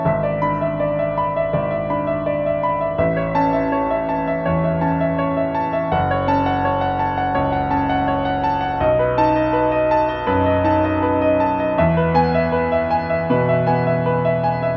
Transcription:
<<
  \new Staff \with { instrumentName = "Grand piano" } { \time 4/4 \key e \mixolydian \tempo 4 = 81 << { r8 b''8 r2. | r8 a''8 r2. | r8 a''8 r2. | r8 a''8 r2. |
r8 gis''8 r2. | } \\ { e''16 d''8 e''16 d''16 e''16 b''16 e''16 d''16 e''16 b''16 e''16 d''16 e''16 b''16 e''16 | e''16 cis''8 e''16 cis''16 e''16 a''16 e''16 cis''16 e''16 a''16 e''16 cis''16 e''16 a''16 e''16 | fis''16 cis''8 fis''16 cis''16 fis''16 a''16 fis''16 cis''16 fis''16 a''16 fis''16 cis''16 fis''16 a''16 fis''16 | dis''16 b'8 dis''16 b'16 dis''16 a''16 dis''16 b'16 dis''16 a''16 dis''16 b'16 dis''16 a''16 dis''16 |
e''16 b'8 e''16 b'16 e''16 gis''16 e''16 b'16 e''16 gis''16 e''16 b'16 e''16 gis''16 e''16 | } >> }
  \new Staff \with { instrumentName = "Grand piano" } { \clef bass \time 4/4 \key e \mixolydian gis,,8 d'4 r8 gis,,8 d'4 r8 | a,,8 cis'4 r8 e,8 cis'4 r8 | fis,,8 cis'4 r8 cis,8 cis'4 r8 | b,,8 dis'4 r8 fis,8 dis'4 r8 |
e,8 b4 r8 b,8 b4 r8 | }
>>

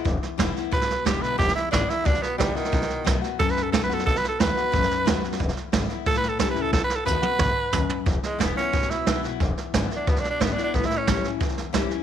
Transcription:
<<
  \new Staff \with { instrumentName = "Tenor saxophone" } { \time 4/4 \key e \mixolydian \tempo 4 = 180 r2 b'4 g'8 b'8 | g'8 e'8 d'8 e'8 d'8 b8 g8 dis8~ | dis4. r8 \tuplet 3/2 { a'8 b'8 a'8 a'8 b'8 a'8 } | \tuplet 3/2 { a'8 b'8 a'8 } b'2. |
r2 \tuplet 3/2 { a'8 b'8 a'8 a'8 b'8 a'8 } | \tuplet 3/2 { a'8 b'8 a'8 } b'2. | r8 gis8 b8 cis'4 e'4 r8 | r4 \tuplet 3/2 { r4 d'8 b8 d'8 d'8 b8 d'8 d'8 } |
\tuplet 3/2 { b8 e'8 cis'8~ } cis'8 r2 r8 | }
  \new Staff \with { instrumentName = "Steel-string acoustic guitar" } { \time 4/4 \key e \mixolydian << { r4 <d gis b e'>8 <b e'>8 r4 <d gis b e'>4 | r4 <d gis b e'>8 <b e'>8 r4 <d gis b e'>8 <b e'>8 | r4 <dis a b fis'>8 <b fis'>8 r4 <dis a b fis'>8 <b fis'>8 | r4 <dis a b fis'>8 <b fis'>8 r4 <dis a b fis'>8 <b fis'>8 |
r4 <d gis b e'>8 <b e'>8 r4 <e g cis' e'>8 <cis' e'>8 | r4 <dis a b fis'>8 <b fis'>8 r2 | r4 <d gis b e'>8 <b e'>8 r4 <d gis b e'>8 <b e'>8 | r4 <d gis b e'>8 <b e'>8 r4 <d gis b e'>8 <b e'>8 |
r4 <e g cis' e'>8 <cis' e'>8 r4 <e g cis' e'>8 <cis' e'>8 | } \\ { e,2 b,2 | e,2 b,2 | b,2 fis,2 | b,2 fis,2 |
e,2 a,2 | b,2 gis,4 fis,4 | e,2 b,2 | e,2 b,2 |
a,2 e,2 | } >> }
  \new Staff \with { instrumentName = "Upright bass" } { \clef bass \time 4/4 \key e \mixolydian e,,8 r8 e,,8 r8 gis,,8 d,8 e,,8 b,,8 | e,,8 r8 gis,,8 r8 d,8 r8 ais,,8 r8 | b,,8 r8 b,,8 r8 dis,8 a,,8 b,,8 fis,8 | b,,8 r8 dis,8 r8 a,,8 r8 dis,8 r8 |
e,,8 r8 gis,,8 r8 a,,8 g,,8 a,,8 cis,8 | b,,8 r8 dis,8 r8 a,,8 r8 dis,8 r8 | e,,8 r8 e,,8 r8 gis,,8 d,8 e,,8 b,,8 | e,,8 r8 gis,,8 r8 d,8 r8 gis,,8 r8 |
a,,8 r8 a,,8 r8 cis,8 g,,8 a,,8 e,8 | }
  \new DrumStaff \with { instrumentName = "Drums" } \drummode { \time 4/4 <bd sn>8 sn8 <hhp bd sn>8 sn8 <bd sn>16 sn16 sn8 <hhp bd sn>8 sn8 | <bd sn>16 sn16 sn8 <hhp bd sn>8 sn8 <bd sn>16 sn16 sn8 <hhp bd sn>8 sn16 sn16 | <bd sn>16 sn16 sn8 <hhp bd sn>8 sn8 <bd sn>16 sn16 sn8 <hhp bd sn>8 sn16 sn16 | <bd sn>16 sn16 sn8 <hhp bd sn>8 sn8 <bd sn>16 sn16 sn8 <hhp bd sn>8 sn16 sn16 |
<bd sn>16 sn16 sn8 <hhp bd sn>8 sn8 <bd sn>16 sn16 sn8 <hhp bd sn>8 sn8 | <bd sn>8 sn8 <hhp bd>8 tommh8 <bd toml>4 <hhp bd tomfh>8 tomfh8 | <bd sn>8 sn8 <hhp bd sn>8 sn8 <bd sn>16 sn16 sn8 <hhp bd sn>8 sn8 | <bd sn>8 sn8 <hhp bd sn>8 sn8 <bd sn>16 sn16 sn8 <hhp bd sn>8 sn8 |
<bd sn>16 sn16 sn8 <hhp bd sn>8 sn8 <bd sn>16 sn16 sn8 <hhp bd sn>8 sn8 | }
>>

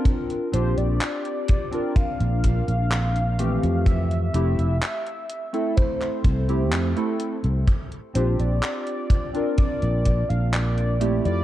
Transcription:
<<
  \new Staff \with { instrumentName = "Soft synth lead" } { \time 4/4 \key bes \lydian \tempo 4 = 63 r8 c''16 d''4~ d''16 f''2 | e''2 c''4. r8 | r8 c''16 d''4~ d''16 d''8. f''16 d''8. d''16 | }
  \new Staff \with { instrumentName = "Synth keys" } { \time 4/4 \key bes \lydian <c' d' f' bes'>8 <c' d' f' g'>4~ <c' d' f' g'>16 <c' d' f' bes'>4.~ <c' d' f' bes'>16 <e a c' g'>8~ | <e a c' g'>8 <a c' e' g'>8 r8. <a c' e' a'>4 <a c' e' g'>8 <a c' e' a'>8 r16 | r8 <c' d' f' g'>4~ <c' d' f' g'>16 <c' d' f' bes'>4.~ <c' d' f' bes'>16 <a c' e' g'>8 | }
  \new Staff \with { instrumentName = "Fretless electric bass" } { \clef bass \time 4/4 \key bes \lydian r8 bes,,16 bes,,16 r4 r16 bes,,8 bes,,4 f,16~ | f,8 f,,16 f,,16 r4. c,8 f,16 r8 c,16 | r8 bes,,16 bes,,16 r4 r16 bes,,8 bes,,4 f,16 | }
  \new DrumStaff \with { instrumentName = "Drums" } \drummode { \time 4/4 <hh bd>16 hh16 hh16 hh16 <hc hh>16 hh16 <hh bd>16 hh16 <hh bd>16 hh16 <hh bd>16 hh16 <hc hh>16 hh16 hh16 hh16 | <hh bd>16 hh16 hh16 hh16 <hc hh>16 hh16 hh16 hh16 <hh bd>16 <hc hh>16 <hh bd>16 hh16 <hc hh>16 hh16 hh16 hh16 | <hh bd>16 hh16 hh16 hh16 <hc hh>16 hh16 <hh bd>16 hh16 <hh bd>16 hh16 <hh bd>16 hh16 <hc hh>16 hh16 hh16 hh16 | }
>>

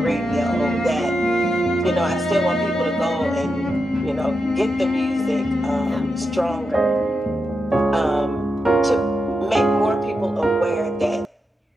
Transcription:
<<
  \new Staff \with { instrumentName = "Cello" } { \time 4/4 \key des \major \tempo 4 = 65 bes4 f'4 ees'4. des'8 | c'2.~ c'8 r8 | r1 | }
  \new Staff \with { instrumentName = "Grand piano" } { \time 4/4 \key des \major r1 | r2. <aes' c'' ees''>4 | <f' aes' des''>4 <des' f' bes'>4 <des' f' aes'>4 bes'4 | }
  \new Staff \with { instrumentName = "Grand piano" } { \clef bass \time 4/4 \key des \major bes,,16 f,16 f16 bes16 des'16 bes16 f16 f,16 f16 f,16 f16 bes16 des'16 bes16 f,16 f16 | aes,,16 ees,16 aes16 ees'16 aes16 ees'16 aes16 ees,16 aes16 ees,16 aes16 ees'16 aes16 ees'16 ees,16 aes16 | \tuplet 3/2 { des,8 f'8 aes,8~ aes,8 aes8 f'8 aes,8 f'8 aes,8 f'8 aes8 f'8 } | }
>>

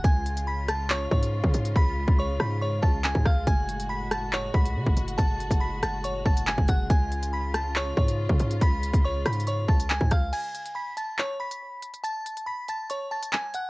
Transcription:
<<
  \new Staff \with { instrumentName = "Synth bell" } { \time 4/4 \key fis \minor \tempo 4 = 140 <gis'' gis'''>4 <b'' b'''>8 <a'' a'''>8 <cis'' cis'''>8 <cis'' cis'''>4. | <b'' b'''>4 <cis'' cis'''>8 <b'' b'''>8 <cis'' cis'''>8 <a'' a'''>8 <gis'' gis'''>8 <eis'' eis'''>8 | <gis'' gis'''>4 <b'' b'''>8 <a'' a'''>8 <cis'' cis'''>8 <b'' b'''>4. | <a'' a'''>4 <b'' b'''>8 <a'' a'''>8 <cis'' cis'''>8 <a'' a'''>8 <gis'' gis'''>8 <fis'' fis'''>8 |
<gis'' gis'''>4 <b'' b'''>8 <a'' a'''>8 <cis'' cis'''>8 <cis'' cis'''>4. | <b'' b'''>4 <cis'' cis'''>8 <b'' b'''>8 <cis'' cis'''>8 <a'' a'''>8 <gis'' gis'''>8 <eis'' eis'''>8 | <gis'' gis'''>4 <b'' b'''>8 <a'' a'''>8 <cis'' cis'''>8 <b'' b'''>4. | <a'' a'''>4 <b'' b'''>8 <a'' a'''>8 <cis'' cis'''>8 <a'' a'''>8 <gis'' gis'''>8 <fis'' fis'''>8 | }
  \new Staff \with { instrumentName = "String section" } { \clef bass \time 4/4 \key fis \minor << { <cis eis'>1~ | <cis eis'>1 | <a, fis'>1~ | <a, fis'>1 |
<cis eis'>1~ | <cis eis'>1 | r1 | r1 | } \\ { gis1~ | gis1~ | gis1~ | gis1~ |
gis1~ | gis1 | r1 | r1 | } >> }
  \new Staff \with { instrumentName = "808-style bass" } { \clef bass \time 4/4 \key fis \minor cis,2~ cis,8 gis,8. cis16 gis,8 | cis,8. cis,8. gis,4 cis,8. gis,16 cis,8 | fis,,2~ fis,,8 cis,8 cis16 fis,,16 fis,,8 | fis,,8. fis,,8. fis,,4 fis,,8. fis,,16 fis,,8 |
cis,2~ cis,8 gis,8. cis16 gis,8 | cis,8. cis,8. gis,4 cis,8. gis,16 cis,8 | r1 | r1 | }
  \new DrumStaff \with { instrumentName = "Drums" } \drummode { \time 4/4 <hh bd>8 hh16 hh16 r8 <hh ss>8 hc8 bd16 hh16 r16 bd16 hh16 hh16 | bd8. bd16 r8 ss8 r8 bd8 hc16 bd16 <bd ss>8 | <hh bd>8 hh16 hh16 r8 <hh ss>8 hc8 bd16 hh16 r16 bd16 hh16 hh16 | <hh bd>8 hh16 <hh bd>16 r8 <hh ss>8 hh8 bd16 hh16 hc16 bd16 <hh bd>8 |
<hh bd>8 hh16 hh16 r8 <hh ss>8 hc8 bd16 hh16 r16 bd16 hh16 hh16 | <hh bd>8 hh16 <hh bd>16 \tuplet 3/2 { r16 r16 r16 <hh ss>16 hh16 hh16 } hh8 bd16 hh16 hc16 bd16 <hh bd ss>8 | <cymc hh>8 hh16 hh16 r8 hh8 hc8. hh16 r8 hh16 hh16 | hh8 hh16 hh16 r8 hh8 hh8. hh16 hc8 hh8 | }
>>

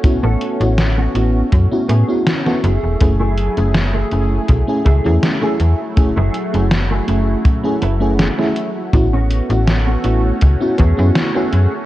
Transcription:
<<
  \new Staff \with { instrumentName = "Clean electric guitar" } { \time 4/4 \key a \major \tempo 4 = 81 r16 <b cis' a'>8 r8 <b cis' fis'>8. r8 <b cis' gis'>8 r16 <b cis' a'>16 <a e' gis'>8 | r16 <a e' gis'>8 r8 <a e' gis'>8. r8 <a e' gis'>8 r16 <a e' gis'>8 r16 | r16 <a e' gis'>8 r8 <a e' gis'>8. r8 <a e' b'>8 r16 <a e' fis'>8 r16 | r16 <b cis' fis'>8 r8 <b cis' fis'>8. r8 <b cis' gis'>8 r16 <b cis' gis'>8 r16 | }
  \new Staff \with { instrumentName = "FM electric piano" } { \time 4/4 \key a \major <b cis' e' fis'>16 r8 <b cis' e' fis'>16 r8 <b cis' e' fis'>8. <b cis' e' fis'>16 r16 <b cis' e' fis'>8 <b cis' e' fis'>16 r8 | <a cis' e' gis'>16 r8 <a cis' e' gis'>16 r8 <a cis' e' gis'>8. <a cis' e' gis'>16 r16 <a cis' e' gis'>8 <a cis' e' gis'>16 r8 | <a cis' e' gis'>16 r8 <a cis' e' gis'>16 r8 <a cis' e' gis'>8. <a cis' e' gis'>16 r16 <a cis' e' gis'>8 <a cis' e' gis'>16 r8 | <b cis' e' fis'>16 r8 <b cis' e' fis'>16 r8 <b cis' e' fis'>8. <b cis' e' fis'>16 r16 <b cis' e' fis'>8 <b cis' e' fis'>16 r8 | }
  \new Staff \with { instrumentName = "Analog synth pad" } { \time 4/4 \key a \major << { cis'2.~ cis'8 gis'8~ | gis'2.~ gis'8 fis'8~ | fis'1 | cis'1 | } \\ { <a fis'>2.~ <a fis'>8 <fis a e'>8~ | <fis a e'>1~ | <fis a e'>1 | a1 | } >> }
  \new Staff \with { instrumentName = "FM bass" } { \clef bass \time 4/4 \key a \major a,,16 a,,16 r16 a,,8. a,,16 r16 fis,16 r16 a,16 r8. fis,,16 e,,16 | fis,,8. fis,,8. fis,,16 r16 b,,16 r16 cis,16 e,16 r8 e,16 r16 | fis,,16 fis,,16 r16 fis,,8. fis,,16 r8. fis,,8. r8. | a,,8. a,,8. a,,16 r16 cis,16 r16 e,16 fis,16 r8 fis,16 r16 | }
  \new DrumStaff \with { instrumentName = "Drums" } \drummode { \time 4/4 <hh bd>8 hh16 hh16 <hh sn>8 hh8 <hh bd>8 hh8 <hh sn>16 sn16 hh8 | <hh bd>8 hh16 hh16 <hh sn>8 hh8 <hh bd>8 <hh bd>8 <hh sn>8 hh8 | <hh bd>8 hh16 hh16 <hh sn>8 hh8 <hh bd>8 hh8 <hh sn>16 sn16 hh8 | <hh bd>8 hh16 hh16 <hh sn>8 hh8 <hh bd>8 <hh bd>8 <hh sn>8 hh8 | }
>>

